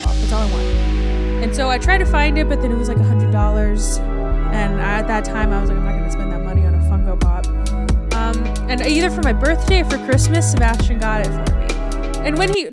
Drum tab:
HH |--------------------------------|--------------------------------|--------------------------------|--------------------------------|
SD |--------------------------------|--------------------------------|--------------------------------|--------------------------------|
BD |--------------------------------|--------------------------------|--------------------------------|--------------------------------|

HH |x---x---x---x---x---x---x---xxxx|x---x---x---x---x---x---x---xxxx|x---x---x---x---x---x---x---xxx-|
SD |----------------o---------------|----------------o---------------|----------------o---------------|
BD |o-----------o-------------------|------------o-------o-------o---|o-----------o-------------------|